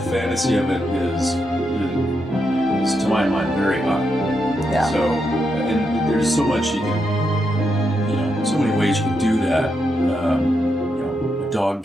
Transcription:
<<
  \new Staff \with { instrumentName = "Violin section" } { \time 3/4 \key f \lydian \tempo 4 = 79 g''4 f''4 r4 | g''4 a''4 g''8 a''8 | bes''4 g''4 bes''4 | c'''4 aes''4 g''4 |
g''4 f''4 r4 | }
  \new Staff \with { instrumentName = "Violin section" } { \time 3/4 \key f \lydian << { c''4 f''2 | e''4 d''4 f''4~ | f''2 ees''4~ | ees''4 ees''8 c''4. |
c''2~ c''8. r16 | } \\ { f'4 aes'2 | g'4 g'8 a'4. | g'4 bes'4 bes'4 | aes'4 f'4 g'4 |
aes'2~ aes'8. r16 | } >> }
  \new Staff \with { instrumentName = "Clarinet" } { \time 3/4 \key f \lydian r2. | r2. | r2. | r2. |
r2 aes'4 | }
  \new Staff \with { instrumentName = "Felt piano" } { \time 3/4 \key f \lydian f,8 c8 <f' aes'>8 c'8 <f' aes'>8 c8 | c,8 g,8 <d' g'>8 c'8 <d' g'>8 g,8 | ees,8 bes,8 <ees' g'>8 bes8 <ees' g'>8 bes,8 | aes,8 ees8 <ees' c''>8 aes8 <ees' c''>8 ees8 |
f,8 c8 <f' c''>8 aes8 <f' c''>8 c8 | }
  \new Staff \with { instrumentName = "Viola section" } { \time 3/4 \key f \lydian << { r2 f'4 | e'2 d'4 | ees'2 f'4 | ees'8 d8 c'2 |
c'2~ c'8. r16 | } \\ { c'2 aes8 aes8 | c'8 a8 g4 c'4 | bes2 bes8 g8 | aes2 bes8 c'8 |
c'2~ c'8. r16 | } >> }
  \new Staff \with { instrumentName = "Cello section" } { \clef bass \time 3/4 \key f \lydian f,2. | c,2. | ees,2. | aes,2. |
f,2~ f,8. r16 | }
>>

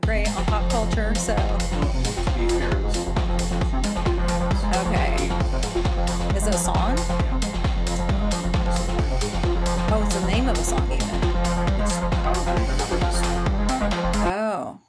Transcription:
<<
  \new Staff \with { instrumentName = "Analog synth lead" } { \clef bass \time 4/4 \key f \minor \tempo 4 = 134 f16 c'16 aes16 f16 f'16 f16 f16 f16 g16 aes16 f16 f16 f16 f16 f16 f16 | f16 c'16 aes16 f16 f'16 f16 f16 f16 g16 aes16 f16 f16 f16 f16 f16 f16 | f16 c'16 aes16 f16 f'16 f16 f16 f16 g16 aes16 f16 f16 f16 f16 f16 f16 | f16 c'16 aes16 f16 f'16 f16 f16 f16 g16 aes16 f16 f16 f16 f16 f16 f16 |
f16 c'16 aes16 f16 f'16 f16 f16 f16 g16 aes16 f16 f16 f16 f16 f16 f16 | f16 c'16 aes16 f16 f'16 f16 f16 f16 g16 aes16 f16 f16 f16 f16 f16 f16 | f16 c'16 aes16 f16 f'16 f16 f16 f16 g16 aes16 f16 f16 f16 f16 f16 f16 | f16 c'16 aes16 f16 f'16 f16 f16 f16 g16 aes16 c'16 aes16 f16 f16 aes16 f'16 | }
  \new Staff \with { instrumentName = "Sub bass" } { \clef bass \time 4/4 \key f \minor r16 f,,16 r16 f,,16 r16 f,,16 f,,16 f,,16 r16 f,,16 r16 f,,16 r16 f,,16 f,,16 f,,16 | r16 f,,16 r16 f,,16 r16 f,,16 f,,16 f,,16 r16 f,,16 r16 f,,16 r16 f,,16 f,,16 f,,16 | r16 f,,16 r16 f,,16 r16 f,,16 f,,16 f,,16 r16 f,,16 r16 f,,16 r16 f,,16 f,,16 f,,16 | r16 f,,16 r16 f,,16 r16 f,,16 f,,16 f,,16 r16 f,,16 r16 f,,16 r16 f,,16 f,,16 f,,16 |
r16 f,,16 r16 f,,16 r16 f,,16 f,,16 f,,16 r16 f,,16 r16 f,,16 r16 f,,16 f,,16 f,,16 | r16 f,,16 r16 f,,16 r16 f,,16 f,,16 f,,16 r16 f,,16 r16 f,,16 r16 f,,16 f,,16 f,,16 | r16 f,,16 r16 f,,16 r16 f,,16 f,,16 f,,16 r16 f,,16 r16 f,,16 r16 f,,16 f,,16 f,,16 | r16 f,,16 r16 f,,16 r16 f,,16 f,,16 f,,16 r16 f,,16 r16 f,,16 r16 f,,16 f,,16 f,,16 | }
  \new DrumStaff \with { instrumentName = "Drums" } \drummode { \time 4/4 <bd cymr>8 <hho cymr>16 sn16 <bd cymr sn>8 <hho cymr>8 <bd cymr>8 <hho cymr>8 <bd cymr sn>16 cymr16 <hho cymr>16 sn16 | <hho bd>8 <hho cymr>16 sn16 <bd cymr sn>8 <hho cymr>16 sn16 <bd cymr>8 <hho cymr>8 <bd cymr sn>8 <hho cymr>16 sn16 | <bd cymr>8 <hho cymr>16 sn16 <bd cymr sn>8 <hho cymr>8 <bd cymr>8 <hho cymr>8 <bd cymr sn>16 cymr16 <hho cymr>16 sn16 | <hho bd>8 <hho cymr>16 sn16 <bd cymr sn>8 <hho cymr>16 sn16 <bd cymr>8 <hho cymr>8 <bd cymr sn>8 <hho cymr>16 sn16 |
<bd cymr>8 <hho cymr>16 sn16 <bd cymr sn>8 <hho cymr>8 <bd cymr>8 <hho cymr>8 <bd cymr sn>16 cymr16 <hho cymr>16 sn16 | <hho bd>8 <hho cymr>16 sn16 <bd cymr sn>8 <hho cymr>16 sn16 <bd cymr>8 <hho cymr>8 <bd cymr sn>8 <hho cymr>16 sn16 | <bd cymr>8 <hho cymr>16 sn16 <bd cymr sn>8 <hho cymr>8 <bd cymr>8 <hho cymr>8 <bd cymr sn>16 cymr16 <hho cymr>16 sn16 | <hho bd>8 <hho cymr>16 sn16 <bd cymr sn>8 <hho cymr sn>8 <bd cymr>8 <hho cymr>8 <cymr sn>8 <hho cymr>16 sn16 | }
>>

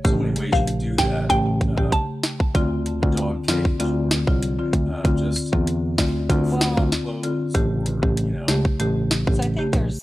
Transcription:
<<
  \new Staff \with { instrumentName = "Synth pluck" } { \time 4/4 \key d \minor \tempo 4 = 96 r8. f''8 r16 g''8 g''8. r16 a''8. r16 | r1 | r1 | r1 | }
  \new Staff \with { instrumentName = "Marimba" } { \time 4/4 \key d \minor <cis a g'>16 r8 <cis a g'>16 r8 <cis a g'>16 r16 <cis a g'>16 r8 <cis a g'>16 r4 | <d c' f'>8. <d c' f'>8. <d c' f'>8 <d c' f'>8. <d c' f'>16 r16 <d c' f'>16 r8 | <d c' f'>8. <d c' f'>8. <d c' f'>8 <d c' f'>8. <d c' f'>16 r8 <d c' f'>16 r16 | <cis a g'>8. <cis a g'>8. <cis a g'>8 <cis a g'>8. <cis a g'>16 r16 <cis a g'>16 r8 | }
  \new Staff \with { instrumentName = "Tine electric piano" } { \clef bass \time 4/4 \key d \minor a,,8 r16 bes,,8. a,,8 a,,8. a,,16 r4 | d,8. d,8 r16 f,16 r16 d,8. c,8 r16 d,16 r16 | d,8 r16 e,8. d,8 d,8. d,16 r4 | a,,8. a,,8 r16 cis,16 r16 a,,8. a,,8 r16 bes,,16 r16 | }
  \new DrumStaff \with { instrumentName = "Drums" } \drummode { \time 4/4 <hh bd>8 hh16 bd16 hh8 <hh bd sn>8 <hh bd>8 <hh bd>16 bd16 <hh bd>8 <hh sn>16 bd16 | <hh bd>8 hh16 bd16 hh8 <hh sn>16 bd16 hh8 <hh sn>16 bd16 hh8 <hh bd>8 | <hh bd>8 hh16 bd16 hh8 <hh bd sn>8 <hh bd>8 <hh sn>16 bd16 <hh sn>8 hh8 | <hh bd>8 hh16 bd16 hh8 <hh sn>16 bd16 hh8 <hh sn>16 bd16 hh8 <hh bd>8 | }
>>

